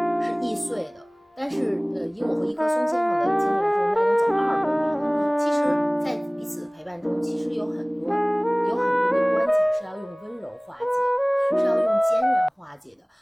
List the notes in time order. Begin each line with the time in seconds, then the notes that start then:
Already playing: F3 A#3 D4 D#4 F4 G4
1.50 F3 A#3 D4 D#4 G4
2.20 F3 A#3 D4 D#4 A#4
2.58 D#4
2.92 F4
3.23 F3 A#3 D4 D#4 G4 A#4
3.61 G#4
3.96 A#4
4.26 F3 A#3 D4 D#4 G4
4.31 G4
4.64 D#4
4.95 C#4
5.00 D4
5.65 D#3 F3 A#3 D4 F4
7.03 F3 A#3 D4 D#4 A#4
8.06 F#3 B3 D#4 E4 G#4
8.10 G#4
8.44 A#4
8.73 A#4
8.77 B4
9.09 F#3 B3 D#4 E4 A#4 C#5
9.47 D#5
10.80 A#4
10.85 B4
11.18 C#5
11.51 F#3 B3 D#4 E4 F#4 D#5
11.86 E5
12.22 F#5